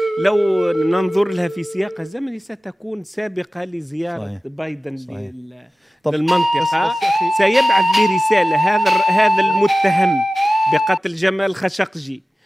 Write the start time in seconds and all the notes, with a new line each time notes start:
Already playing: A4
6.28 A#5
7.01 A5
7.53 A#5
7.93 A#5
8.06 A5
8.86 A5
9.68 G5
10.35 G#5
10.54 A5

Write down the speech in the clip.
لو ننظر لها في سياقها الزمني ستكون سابقة لزيارة صحيح. بايدن صحيح. طب- للمنطقة بس, بس أخي سيبعث برسالة هذا هذا المتهم بقتل جمال خشقجي